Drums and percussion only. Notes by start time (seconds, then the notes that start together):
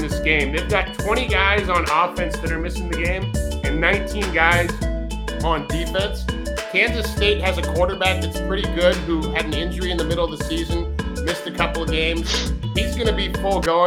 0.11 kick, low conga, shaker
0.40 high conga, shaker
0.57 cross-stick, shaker
0.70 kick, low conga, shaker
0.88 high conga
0.99 kick, cross-stick, open hi-hat, low conga, shaker
1.16 shaker
1.28 kick, shaker
1.58 kick, cross-stick, high conga, shaker
1.75 shaker
1.87 cross-stick, clap, shaker
2.16 high conga, low conga, shaker
2.33 cross-stick, high conga, shaker
2.46 kick, low conga, shaker
2.75 high conga, shaker
2.93 cross-stick, high conga, shaker
3.05 kick, low conga, shaker
3.22 mid tom, high conga
3.34 kick, open hi-hat, low conga, shaker
3.51 shaker
3.64 kick, shaker
3.93 kick, cross-stick, high conga, shaker
4.10 shaker
4.22 cross-stick, clap, shaker
4.52 mid tom, open hi-hat, high conga, low conga, shaker
4.69 cross-stick, high conga, shaker
4.81 kick, low conga, shaker
5.11 high conga, shaker
5.28 cross-stick, shaker
5.40 kick, low conga, shaker
5.58 high conga
5.70 kick, cross-stick, open hi-hat, low conga, shaker
5.86 shaker
5.99 kick, shaker
6.28 kick, cross-stick, high conga, shaker
6.45 shaker
6.58 cross-stick, clap, shaker
6.87 high conga, low conga, shaker
7.04 cross-stick, high conga, shaker
7.17 kick, low conga, shaker
7.46 high conga, shaker
7.63 cross-stick, shaker
7.75 kick, low conga, shaker
7.94 high conga
8.05 open hi-hat, low conga, shaker
8.22 shaker
8.35 shaker
8.64 kick, cross-stick, high conga, shaker
8.81 shaker
8.93 cross-stick, clap, shaker
9.22 high conga, low conga, shaker
9.39 cross-stick, high conga, shaker
9.52 kick, low conga, shaker
9.81 high conga, shaker
9.99 cross-stick, shaker
10.11 kick, low conga, shaker
10.29 high conga
10.40 kick, cross-stick, open hi-hat, low conga, shaker
10.57 shaker
10.70 kick, shaker
10.99 kick, cross-stick, high conga, shaker
11.16 shaker
11.28 cross-stick, clap, shaker
11.57 high conga, low conga, shaker
11.74 cross-stick, high conga, shaker
11.87 kick, low conga, shaker
12.16 high conga, shaker
12.34 cross-stick, shaker
12.46 kick, low conga, shaker
12.63 mid tom, high conga
12.75 kick, open hi-hat, low conga, shaker
12.92 shaker
13.05 kick, shaker
13.34 kick, cross-stick, high conga, shaker
13.51 shaker